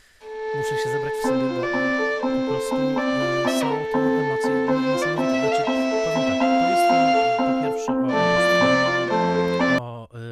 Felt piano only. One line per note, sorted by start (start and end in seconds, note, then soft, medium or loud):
1.24 1.42 C4 medium
1.49 1.67 F4 soft
1.73 1.92 C4 medium
1.98 2.16 A4 soft
2.23 2.41 C4 soft
2.47 2.65 A4 soft
2.71 2.90 C4 soft
2.96 3.15 C4 medium
3.20 3.39 F4 soft
3.45 3.63 C4 medium
3.69 3.88 A4 soft
3.94 4.12 C4 medium
4.19 4.37 A4 soft
4.44 4.62 C4 medium
4.68 4.86 C4 medium
4.93 5.11 F4 soft
5.18 5.36 C4 medium
5.42 5.61 A4 soft
5.67 5.85 C4 medium
5.91 6.09 A4 soft
6.15 6.34 C4 medium
6.40 6.59 C4 medium
6.65 6.83 F4 soft
6.89 7.08 C4 medium
7.14 7.32 A4 medium
7.38 7.57 C4 medium
7.63 7.82 A4 soft
7.88 8.06 C4 medium
8.12 8.30 A3 medium
8.36 8.55 F4 medium
8.61 8.79 C4 medium
8.86 9.04 F4 medium
9.10 9.29 A3 medium
9.34 9.53 A4 medium
9.59 9.78 C4 medium